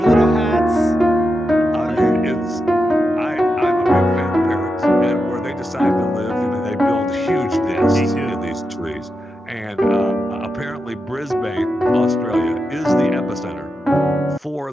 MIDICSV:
0, 0, Header, 1, 2, 480
1, 0, Start_track
1, 0, Key_signature, 2, "minor"
1, 0, Tempo, 958466
1, 39, Time_signature, 4, 2, 24, 8
1, 1958, Tempo, 978793
1, 3878, Tempo, 1013514
1, 6982, End_track
2, 0, Start_track
2, 0, Title_t, "Felt piano"
2, 0, Program_c, 0, 0
2, 0, Control_c, 0, 64, 127
2, 18, Note_on_c, 0, 66, 75
2, 30, Note_on_c, 0, 39, 58
2, 30, Note_on_c, 0, 63, 60
2, 32, Note_on_c, 0, 58, 54
2, 45, Control_c, 0, 64, 0
2, 64, Note_off_c, 0, 66, 0
2, 65, Note_on_c, 0, 68, 67
2, 80, Note_on_c, 0, 66, 74
2, 103, Note_off_c, 0, 68, 0
2, 146, Control_c, 0, 64, 127
2, 263, Note_on_c, 0, 65, 73
2, 274, Note_off_c, 0, 66, 0
2, 372, Note_off_c, 0, 63, 0
2, 379, Note_on_c, 0, 63, 68
2, 397, Note_off_c, 0, 65, 0
2, 502, Note_on_c, 0, 65, 74
2, 515, Note_off_c, 0, 63, 0
2, 734, Note_off_c, 0, 65, 0
2, 746, Note_on_c, 0, 63, 79
2, 979, Note_off_c, 0, 58, 0
2, 988, Note_on_c, 0, 66, 75
2, 997, Note_off_c, 0, 63, 0
2, 998, Note_on_c, 0, 54, 46
2, 1002, Note_on_c, 0, 58, 42
2, 1004, Note_on_c, 0, 63, 49
2, 1340, Note_on_c, 0, 65, 76
2, 1365, Note_off_c, 0, 66, 0
2, 1445, Note_off_c, 0, 63, 0
2, 1453, Note_on_c, 0, 63, 72
2, 1460, Note_off_c, 0, 65, 0
2, 1695, Note_on_c, 0, 66, 83
2, 1712, Note_off_c, 0, 63, 0
2, 1813, Note_on_c, 0, 65, 74
2, 1830, Note_off_c, 0, 66, 0
2, 1931, Note_on_c, 0, 66, 90
2, 1933, Note_off_c, 0, 39, 0
2, 1936, Note_off_c, 0, 54, 0
2, 1936, Note_off_c, 0, 65, 0
2, 1937, Note_off_c, 0, 58, 0
2, 1948, Note_on_c, 0, 59, 58
2, 1948, Note_on_c, 0, 61, 61
2, 1958, Note_on_c, 0, 42, 59
2, 1963, Control_c, 0, 64, 0
2, 2052, Control_c, 0, 64, 127
2, 2163, Note_off_c, 0, 66, 0
2, 2170, Note_on_c, 0, 64, 75
2, 2409, Note_on_c, 0, 62, 85
2, 2421, Note_off_c, 0, 59, 0
2, 2428, Note_off_c, 0, 64, 0
2, 2429, Note_on_c, 0, 59, 55
2, 2432, Note_on_c, 0, 54, 58
2, 2876, Note_off_c, 0, 61, 0
2, 2882, Note_off_c, 0, 62, 0
2, 2883, Note_on_c, 0, 61, 70
2, 2891, Note_off_c, 0, 54, 0
2, 2898, Note_on_c, 0, 54, 54
2, 2905, Note_off_c, 0, 59, 0
2, 2907, Note_off_c, 0, 54, 0
2, 2909, Note_off_c, 0, 61, 0
2, 2912, Note_on_c, 0, 59, 41
2, 2914, Note_on_c, 0, 54, 42
2, 2916, Note_on_c, 0, 61, 49
2, 3123, Note_off_c, 0, 59, 0
2, 3130, Note_on_c, 0, 59, 68
2, 3366, Note_off_c, 0, 61, 0
2, 3373, Note_on_c, 0, 61, 71
2, 3391, Note_off_c, 0, 59, 0
2, 3608, Note_off_c, 0, 61, 0
2, 3609, Note_on_c, 0, 66, 71
2, 3729, Note_on_c, 0, 64, 62
2, 3747, Note_off_c, 0, 66, 0
2, 3852, Note_on_c, 0, 66, 75
2, 3857, Note_off_c, 0, 42, 0
2, 3858, Note_off_c, 0, 54, 0
2, 3867, Note_off_c, 0, 64, 0
2, 3872, Note_on_c, 0, 62, 54
2, 3873, Note_on_c, 0, 58, 58
2, 3878, Note_on_c, 0, 43, 50
2, 3883, Control_c, 0, 64, 0
2, 3963, Control_c, 0, 64, 127
2, 4796, Note_off_c, 0, 66, 0
2, 4805, Note_on_c, 0, 67, 66
2, 4806, Note_off_c, 0, 58, 0
2, 4806, Note_off_c, 0, 62, 0
2, 4820, Note_on_c, 0, 58, 51
2, 4826, Note_on_c, 0, 55, 37
2, 4826, Note_on_c, 0, 62, 51
2, 5525, Note_on_c, 0, 66, 62
2, 5568, Note_off_c, 0, 67, 0
2, 5650, Note_on_c, 0, 64, 52
2, 5666, Note_off_c, 0, 66, 0
2, 5765, Note_on_c, 0, 66, 75
2, 5775, Note_off_c, 0, 64, 0
2, 5776, Note_off_c, 0, 58, 0
2, 5779, Note_off_c, 0, 55, 0
2, 5779, Note_off_c, 0, 62, 0
2, 5780, Note_off_c, 0, 43, 0
2, 5787, Note_on_c, 0, 62, 54
2, 5788, Note_on_c, 0, 59, 54
2, 5796, Note_on_c, 0, 47, 50
2, 5805, Control_c, 0, 64, 0
2, 5875, Control_c, 0, 64, 127
2, 6013, Note_on_c, 0, 64, 70
2, 6030, Note_off_c, 0, 66, 0
2, 6249, Note_off_c, 0, 64, 0
2, 6250, Note_off_c, 0, 62, 0
2, 6257, Note_on_c, 0, 62, 72
2, 6272, Note_off_c, 0, 59, 0
2, 6276, Note_on_c, 0, 54, 53
2, 6279, Note_on_c, 0, 59, 50
2, 6738, Note_on_c, 0, 61, 72
2, 6750, Note_off_c, 0, 54, 0
2, 6754, Note_off_c, 0, 59, 0
2, 6757, Note_on_c, 0, 54, 41
2, 6761, Note_on_c, 0, 59, 36
2, 6763, Note_off_c, 0, 62, 0
2, 6763, Note_on_c, 0, 50, 45
2, 6969, Note_off_c, 0, 61, 0
2, 6973, Note_off_c, 0, 59, 0
2, 6982, Note_off_c, 0, 47, 0
2, 6982, Note_off_c, 0, 50, 0
2, 6982, Note_off_c, 0, 54, 0
2, 6982, End_track
0, 0, End_of_file